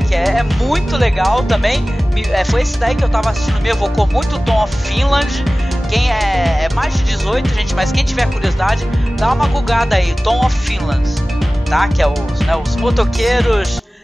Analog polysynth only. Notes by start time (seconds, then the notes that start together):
0.13 C4
0.75 A#3
1.99 F4
2.37 D4
2.86 D4
3.36 D4
3.73 D4
4.10 D4
4.72 C4
5.96 D4
6.34 C4
6.83 C4
7.33 C4
7.70 C4
8.07 C4
8.69 A#3
9.93 F4
10.30 D4
10.80 D4
11.29 D4
11.66 D4
12.04 D4
12.65 A#3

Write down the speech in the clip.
Que é, é muito legal também. Me- é, foi esse daí que eu tava assistindo, me evocou muito o Tom of Finland. Quem é, é mais de 18, gente, mas quem tiver curiosidade, dá uma gugada aí, Tom of Finland. Tá? Que é os, né, os motoqueiros.